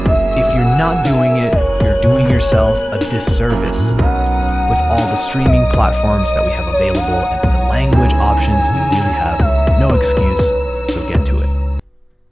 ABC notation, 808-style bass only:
X:1
M:4/4
L:1/16
Q:"Swing 16ths" 1/4=61
K:B
V:1 name="808-style bass" clef=bass
F,,,4 z2 F,,,2 C, F,,,2 z2 F,,,2 A,, | B,,,3 D,, z2 B,,,8 B,,,2 | C,,3 C,3/2 C,,3/2 C,,4- C,, B,,,2 C,,3 |]